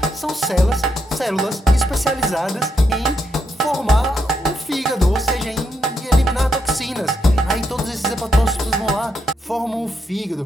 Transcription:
0.03 pandeiro medium
0.03 tamborim medium
0.03 maracas medium
0.03 surdo medium
0.17 pandeiro soft
0.17 maracas soft
0.29 pandeiro medium
0.29 maracas medium
0.43 pandeiro medium
0.43 tamborim medium
0.43 maracas medium
0.57 pandeiro medium
0.57 maracas medium
0.57 surdo loud
0.72 pandeiro soft
0.72 tamborim medium
0.72 maracas soft
0.84 pandeiro medium
0.84 tamborim medium
0.96 pandeiro medium
0.96 maracas medium
1.11 pandeiro medium
1.11 maracas medium
1.11 surdo medium
1.26 pandeiro soft
1.26 maracas soft
1.39 pandeiro medium
1.39 tamborim medium
1.39 maracas medium
1.52 pandeiro medium
1.52 maracas medium
1.67 pandeiro medium
1.67 tamborim medium
1.67 maracas medium
1.67 surdo loud
1.81 pandeiro soft
1.81 tamborim medium
1.81 maracas soft
1.93 pandeiro medium
1.93 surdo medium
2.07 pandeiro medium
2.07 tamborim medium
2.07 maracas medium
2.23 pandeiro medium
2.23 tamborim medium
2.23 maracas medium
2.23 surdo medium
2.37 pandeiro soft
2.37 maracas soft
2.49 pandeiro medium
2.49 maracas medium
2.62 pandeiro medium
2.62 tamborim medium
2.62 maracas medium
2.78 pandeiro medium
2.78 maracas medium
2.78 surdo medium
2.92 pandeiro soft
2.92 tamborim medium
2.92 maracas soft
3.05 pandeiro medium
3.05 tamborim medium
3.05 maracas medium
3.18 pandeiro medium
3.18 maracas medium
3.34 pandeiro medium
3.34 maracas medium
3.34 surdo medium
3.49 pandeiro soft
3.49 maracas soft
3.60 pandeiro medium
3.60 tamborim medium
3.60 maracas medium
3.74 pandeiro medium
3.74 maracas medium
3.89 pandeiro medium
3.89 tamborim medium
3.89 maracas medium
3.89 surdo loud
4.04 pandeiro soft
4.04 tamborim medium
4.04 maracas soft
4.17 pandeiro medium
4.17 maracas medium
4.30 pandeiro medium
4.30 tamborim medium
4.30 maracas medium
4.45 pandeiro medium
4.45 tamborim medium
4.45 maracas medium
4.45 surdo medium
4.60 pandeiro soft
4.60 maracas soft
4.72 pandeiro medium
4.86 pandeiro soft
4.86 tamborim medium
4.86 maracas medium
5.01 pandeiro medium
5.01 maracas medium
5.01 surdo medium
5.16 pandeiro soft
5.16 tamborim medium
5.16 maracas soft
5.28 pandeiro medium
5.28 tamborim medium
5.28 maracas medium
5.41 pandeiro medium
5.41 maracas medium
5.57 pandeiro medium
5.57 maracas medium
5.57 surdo medium
5.72 pandeiro soft
5.72 maracas soft
5.84 pandeiro medium
5.84 tamborim medium
5.84 maracas medium
5.97 pandeiro medium
5.97 maracas medium
6.12 pandeiro medium
6.12 tamborim medium
6.12 maracas medium
6.12 surdo loud
6.27 pandeiro soft
6.27 tamborim medium
6.27 maracas soft
6.39 pandeiro medium
6.39 maracas medium
6.39 surdo medium
6.52 pandeiro medium
6.52 tamborim medium
6.52 maracas medium
6.69 pandeiro medium
6.69 tamborim medium
6.69 maracas medium
6.69 surdo medium
6.83 pandeiro soft
6.83 maracas soft
6.96 pandeiro medium
7.08 pandeiro medium
7.08 tamborim medium
7.08 maracas medium
7.24 pandeiro medium
7.24 maracas medium
7.24 surdo loud
7.38 pandeiro soft
7.38 tamborim medium
7.38 maracas soft
7.50 pandeiro medium
7.50 tamborim medium
7.50 maracas medium
7.63 pandeiro medium
7.63 maracas medium
7.78 pandeiro medium
7.78 maracas medium
7.78 surdo medium
7.93 pandeiro soft
7.93 maracas soft
8.05 pandeiro medium
8.05 tamborim medium
8.05 maracas medium
8.18 pandeiro medium
8.18 maracas medium
8.33 pandeiro medium
8.33 tamborim medium
8.33 maracas medium
8.33 surdo loud
8.47 pandeiro soft
8.47 tamborim medium
8.47 maracas soft
8.59 pandeiro medium
8.59 maracas medium
8.73 pandeiro medium
8.73 tamborim medium
8.73 maracas medium
8.88 pandeiro medium
8.88 tamborim medium
8.88 maracas medium
8.88 surdo medium
9.03 pandeiro soft
9.03 maracas soft
9.15 pandeiro medium
9.28 pandeiro medium
9.28 tamborim medium
9.28 maracas medium

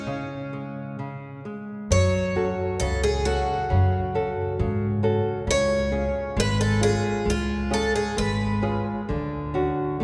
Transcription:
0.00 1.40 C#4 medium
0.07 0.98 C#3 medium
0.53 0.97 G#3 soft
0.99 1.43 C#3 soft
1.45 1.89 G#3 soft
1.90 2.49 F#2 medium
1.90 2.78 F#3 medium
1.90 2.79 C#5 medium
2.35 3.08 C#4 soft
2.35 3.08 F#4 soft
2.35 3.08 A4 soft
2.80 3.40 C#2 medium
2.80 3.68 C#3 medium
2.80 3.01 A4 medium
3.04 3.24 G#4 medium
3.25 3.97 C#4 soft
3.25 4.99 F#4 medium
3.25 3.98 F#4 soft
3.25 3.98 A4 medium
3.70 4.29 F#2 medium
3.70 4.56 C#3 medium
4.15 4.85 C#4 soft
4.15 4.86 F#4 soft
4.15 4.86 A4 soft
4.59 5.17 G#2 loud
4.59 5.45 C#3 medium
5.03 5.38 C#4 soft
5.03 5.38 F#4 soft
5.03 5.38 A4 medium
5.47 6.05 C#2 loud
5.47 6.34 C#3 medium
5.47 6.39 C#5 loud
5.91 6.63 C#4 medium
5.91 6.63 F4 soft
5.91 6.64 G#4 medium
6.36 6.95 G#1 loud
6.36 7.24 G#3 medium
6.36 6.59 B4 loud
6.61 6.83 A4 medium
6.81 7.53 C#4 medium
6.81 7.53 F4 soft
6.81 7.54 G#4 medium
6.81 7.29 G#4 medium
7.25 7.85 C#2 medium
7.25 8.14 G#3 medium
7.30 7.75 F4 medium
7.70 8.44 C#4 soft
7.70 8.44 F4 soft
7.70 8.45 G#4 medium
7.70 7.95 A4 medium
7.96 8.18 G#4 medium
8.17 8.78 G#1 medium
8.17 9.06 G#3 medium
8.17 8.83 B4 medium
8.62 8.99 C#4 soft
8.62 8.99 F4 soft
8.62 9.00 G#4 soft
9.09 9.69 D2 medium
9.09 9.98 D3 medium
9.54 10.03 C#4 soft
9.54 10.03 D4 soft
9.54 10.03 F#4 medium
10.00 10.03 A3 medium

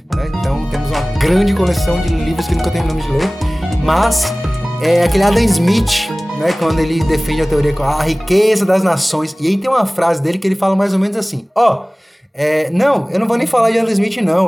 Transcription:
0.12 0.35 D#1 loud
0.12 1.14 D#3 medium
0.12 3.38 D#3 medium
0.12 3.38 A#3 medium
0.12 5.02 F#4 medium
0.12 0.30 D#6 medium
0.12 kick loud
0.12 closed hi-hat medium
0.33 0.43 A#2 loud
0.33 1.36 F#3 medium
0.33 0.53 F5 medium
0.33 0.72 A#5 medium
0.43 1.12 D#1 loud
0.43 kick medium
0.43 closed hi-hat medium
0.54 1.56 A#3 medium
0.54 1.52 D#5 medium
0.74 0.91 F#5 medium
0.74 cross-stick loud
0.74 closed hi-hat medium
0.94 1.98 D#5 medium
0.94 1.12 F#5 medium
0.94 clap loud
0.94 closed hi-hat medium
1.15 1.48 D#1 loud
1.15 1.76 D#3 medium
1.15 1.33 A#5 medium
1.15 kick loud
1.26 closed hi-hat medium
1.36 1.75 F#5 medium
1.46 1.75 D#2 loud
1.56 1.76 F5 medium
1.56 cross-stick medium
1.67 closed hi-hat medium
1.74 2.07 D#1 loud
1.74 2.79 D#3 medium
1.74 1.94 D#5 medium
1.74 2.16 F#5 loud
1.74 kick loud
1.74 closed hi-hat medium
1.80 closed hi-hat soft
1.98 3.00 F#3 medium
1.98 2.36 F#5 medium
2.08 2.28 D#1 loud
2.08 kick loud
2.08 closed hi-hat medium
2.18 3.21 A#3 medium
2.18 2.37 F5 medium
2.38 2.97 F#5 medium
2.38 2.56 G#5 medium
2.38 cross-stick loud
2.38 closed hi-hat medium
2.49 2.71 D#2 loud
2.49 kick medium
2.49 closed hi-hat medium
2.54 closed hi-hat medium
2.59 3.41 D#5 medium
2.59 2.76 F#5 medium
2.59 closed hi-hat medium
2.64 closed hi-hat medium
2.69 2.79 A#2 loud
2.80 3.19 D#1 loud
2.80 3.40 D#3 medium
2.80 2.97 G#5 medium
2.80 kick loud
2.90 closed hi-hat medium
3.00 3.20 D5 medium
3.00 3.39 A#5 medium
3.21 3.40 D#5 loud
3.21 cross-stick medium
3.21 clap loud
3.21 open hi-hat medium
3.41 3.63 B1 loud
3.41 4.43 D#3 medium
3.41 5.04 B3 medium
3.41 5.04 D#5 medium
3.41 3.59 B5 medium
3.41 kick loud
3.41 closed hi-hat medium
3.62 3.72 F#2 loud
3.62 4.65 F#3 medium
3.62 3.81 F5 medium
3.62 4.01 F#5 medium
3.72 4.25 B1 loud
3.72 kick loud
3.72 closed hi-hat medium
3.83 4.85 B3 medium
3.83 4.81 D#5 loud
4.03 4.20 D#5 medium
4.03 cross-stick loud
4.03 closed hi-hat medium
4.23 4.43 B2 loud
4.23 4.41 D#5 loud
4.23 5.06 D#5 medium
4.23 clap loud
4.23 closed hi-hat medium
4.44 5.03 B2 loud
4.44 5.05 D#3 medium
4.44 4.61 D#6 medium
4.44 kick loud
4.54 closed hi-hat medium
4.64 5.03 B5 medium
4.85 5.05 F#5 medium
4.85 cross-stick medium
4.95 closed hi-hat medium
5.02 5.35 G#1 loud
5.02 6.07 D#3 medium
5.02 6.68 G#3 medium
5.02 6.68 D#4 medium
5.02 6.68 B4 medium
5.02 5.45 G#5 loud
5.02 5.23 G#5 medium
5.02 kick loud
5.02 closed hi-hat medium
5.09 closed hi-hat soft
5.26 6.29 G#3 medium
5.26 5.65 A#5 medium
5.37 5.59 G#2 loud
5.37 kick loud
5.37 closed hi-hat medium
5.47 6.50 B3 medium
5.47 5.66 F#5 medium
5.57 5.69 B2 loud
5.67 5.77 G#2 loud
5.67 6.25 G#5 medium
5.67 5.85 B5 medium
5.67 cross-stick loud
5.67 closed hi-hat medium
5.78 5.88 G#2 loud
5.78 kick medium
5.78 closed hi-hat medium
5.88 6.70 D#5 medium
5.88 6.05 G#5 medium
5.88 closed hi-hat medium
6.08 6.63 D#3 medium
6.08 6.25 A#5 medium
6.19 closed hi-hat medium
6.29 6.49 D#5 medium
6.29 6.46 B5 medium
6.50 6.69 B4 medium
6.50 cross-stick medium
6.50 clap loud
6.50 closed hi-hat medium
6.60 clap medium
6.64 6.78 D#3 medium
6.68 6.82 D#1 loud
6.68 9.74 D#3 medium
6.68 6.81 F#3 medium
6.68 9.74 A#3 medium
6.68 9.74 F#4 medium
6.68 6.82 A#4 medium
6.68 6.82 A#5 medium
6.68 kick loud
6.68 snare medium
6.72 6.83 A#3 medium
6.76 6.85 D#4 medium
6.95 9.99 D#3 medium
6.99 8.31 D#1 loud
6.99 10.03 F#3 medium
6.99 7.89 A#4 medium
6.99 7.89 A#5 medium
6.99 kick loud
6.99 crash medium
7.03 10.07 A#3 medium
7.03 10.11 D#4 loud

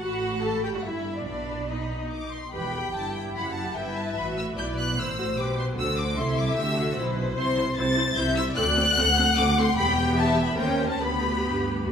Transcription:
0.02 0.80 A1 medium
0.02 0.80 A2 medium
0.02 0.41 F#4 medium
0.02 0.41 F#5 medium
0.02 0.40 B5 medium
0.42 0.63 A4 medium
0.42 0.63 A5 medium
0.42 0.83 B5 soft
0.63 0.67 G4 medium
0.63 0.73 G5 medium
0.73 0.77 F#4 soft
0.73 0.84 F#5 soft
0.83 1.25 G1 soft
0.83 1.25 G2 soft
0.83 1.15 E4 medium
0.83 1.16 E5 medium
0.83 1.24 B5 soft
1.15 1.25 D4 soft
1.15 1.23 D5 soft
1.25 2.33 B1 soft
1.25 2.33 B2 soft
1.25 1.68 D4 medium
1.25 1.67 D5 soft
1.25 1.68 B5 soft
1.69 2.33 D#4 soft
1.69 2.33 D#5 soft
1.69 2.11 B5 soft
2.11 2.31 D6 medium
2.32 2.54 C6 medium
2.53 2.92 E1 medium
2.53 2.93 E2 medium
2.53 2.74 G4 soft
2.53 2.73 B4 medium
2.53 3.32 G5 medium
2.53 2.94 B5 medium
2.75 3.76 G4 medium
2.94 3.35 G1 medium
2.94 3.35 G2 medium
2.94 3.76 E4 medium
2.94 3.15 A5 medium
3.15 3.23 G5 medium
3.36 3.75 F#1 medium
3.36 3.75 F#2 medium
3.36 3.76 F#5 medium
3.36 3.55 B5 medium
3.54 3.75 A5 medium
3.75 4.15 G1 medium
3.75 4.16 G2 medium
3.75 4.16 E4 medium
3.75 4.55 B4 medium
3.75 4.56 E5 medium
3.75 3.96 G5 medium
3.96 4.17 A5 medium
4.16 4.56 A1 medium
4.16 4.56 A2 medium
4.16 4.56 F#4 medium
4.16 4.25 B5 medium
4.37 4.45 E6 medium
4.56 4.97 B1 medium
4.56 4.97 B2 medium
4.56 4.96 E4 soft
4.56 4.96 B4 soft
4.56 4.98 D5 medium
4.56 4.66 G6 medium
4.79 4.98 F#6 medium
4.97 5.37 A1 medium
4.97 5.38 A2 medium
4.97 5.05 E4 medium
4.97 5.37 C5 medium
4.97 5.76 C5 medium
4.97 5.39 E6 medium
5.17 5.25 F#4 medium
5.38 5.77 B1 medium
5.38 5.77 B2 medium
5.38 5.77 G4 medium
5.38 5.77 B4 medium
5.38 5.58 D6 medium
5.59 5.66 C6 medium
5.77 6.17 D2 medium
5.77 6.17 D3 medium
5.77 6.16 F#4 medium
5.77 6.15 A4 medium
5.77 6.16 C5 medium
5.77 5.98 E6 medium
5.98 6.17 D6 medium
6.16 6.57 C2 medium
6.16 6.57 C3 medium
6.16 6.56 E4 medium
6.16 6.95 A4 medium
6.16 6.97 E5 medium
6.16 6.38 C6 medium
6.37 6.57 D6 medium
6.56 6.96 D2 medium
6.56 6.96 D3 medium
6.56 6.77 G4 medium
6.56 6.96 E6 medium
6.76 6.97 F#4 medium
6.96 7.36 B1 medium
6.96 7.36 B2 medium
6.96 7.36 E4 medium
6.96 7.37 B4 medium
6.96 8.17 C5 medium
7.37 7.73 C2 medium
7.37 7.73 C3 medium
7.37 7.45 E4 medium
7.37 7.45 C5 medium
7.37 7.75 C6 medium
7.57 7.65 E4 medium
7.57 7.65 C5 medium
7.77 8.12 C2 medium
7.77 8.13 C3 medium
7.77 7.86 E4 medium
7.77 7.86 C5 medium
7.77 8.16 A6 loud
7.97 8.05 E4 medium
7.97 8.05 C5 medium
8.16 8.52 C2 medium
8.16 8.52 C3 medium
8.16 8.25 E4 medium
8.16 8.25 C5 medium
8.16 8.57 E5 medium
8.16 8.37 G6 medium
8.36 8.44 E4 medium
8.36 8.45 C5 medium
8.36 8.44 E6 loud
8.56 8.92 D2 medium
8.56 8.64 C4 medium
8.56 8.64 A4 medium
8.56 8.96 D5 medium
8.56 9.35 F#6 loud
8.76 8.84 C4 medium
8.76 8.84 A4 medium
8.97 9.33 D2 medium
8.97 9.05 C4 medium
8.97 9.05 A4 medium
8.97 9.77 F#5 medium
9.17 9.25 C4 medium
9.17 9.25 A4 medium
9.37 9.73 D2 medium
9.37 9.46 C4 medium
9.37 9.45 A4 medium
9.37 9.57 D6 loud
9.57 9.65 C4 medium
9.57 9.65 A4 medium
9.57 9.78 C6 medium
9.76 10.56 E1 medium
9.76 10.56 E2 medium
9.76 10.55 B3 medium
9.76 10.55 G4 medium
9.76 10.17 G5 medium
9.76 9.97 B5 loud
9.98 10.18 G5 medium
10.17 10.58 E5 medium
10.17 10.39 A5 medium
10.39 10.46 G5 medium
10.46 10.60 B5 medium
10.58 11.00 D#2 medium
10.58 11.01 D#2 medium
10.58 11.02 C#4 medium
10.58 11.01 A#4 medium
10.58 11.00 C5 medium
10.58 10.87 G5 medium
10.89 11.02 A5 medium
11.00 11.84 D2 medium
11.00 11.39 D2 medium
11.00 11.84 B3 medium
11.00 11.86 G4 medium
11.00 11.92 B4 medium
11.00 11.86 B5 medium
11.44 11.83 G2 medium
11.86 11.92 D2 medium
11.86 11.92 F#2 medium
11.86 11.92 A3 soft
11.86 11.92 F#4 medium

